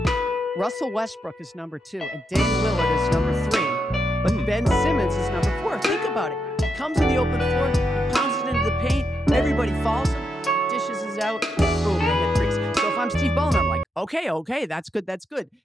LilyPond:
<<
  \new Staff \with { instrumentName = "Clean electric guitar" } { \time 6/8 \key b \minor \tempo 4. = 52 b'2 r8 e''8 | d''8 b'4 cis''8 d''4 | b'4. a'4 e''8 | d''8 b'4 cis''8 d''4 |
e''4. cis''4 e''8 | d''8 b'4 cis''8 d''8 cis''8 | }
  \new Staff \with { instrumentName = "Grand piano" } { \time 6/8 \key b \minor r2. | <b, b d' a' b'>2. | <fis cis' e' a' fis''>2. | <e d' g' a' fis''>2. |
<d d' fis' cis'' e''>2. | <e d' fis' gis' e''>2. | }
  \new Staff \with { instrumentName = "Horn section" } { \time 6/8 \key b \minor r2. | <b, a d'>2~ <b, a d'>8 r8 | <cis a fis'>2~ <cis a fis'>8 r8 | <d b g'>2~ <d b g'>8 r8 |
<fis e' a'>2~ <fis e' a'>8 r8 | <e d' gis'>2~ <e d' gis'>8 r8 | }
  \new Staff \with { instrumentName = "Fingered electric bass" } { \clef bass \time 6/8 \key b \minor r2. | b,,4 d,8 r8 b,,4 | fis,,4 r2 | e,,4 g,,8 r8 e,,4 |
d,4 r2 | e,4 gis,8 r8 e,4 | }
  \new DrumStaff \with { instrumentName = "Drums" } \drummode { \time 6/8 <bd sn>4. r4. | <cymc hh bd>4 <hh bd>8 <hh sn>4 <hh bd>8 | <hh bd>4 <hh bd>8 <hh sn>4 <hh bd>8 | <hh bd>4 <hh bd>8 <hh sn>4 <hh bd>8 |
<hh bd>4 <hh bd>8 hh4 hh16 sn16 | <cymc bd>4 <hh bd>8 <hh sn>4 <hh bd>8 | }
>>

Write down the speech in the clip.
Russell Westbrook is number two, and Dame Lillard is number three. Dame. But mm. Ben Simmons is number four. Think about it. He comes in the open floor, he pounds it into the paint, everybody falls him, he dishes it out, boom, they hit threes. So if I'm Steve Ballmer, I'm like, okay, okay, that's good, that's good.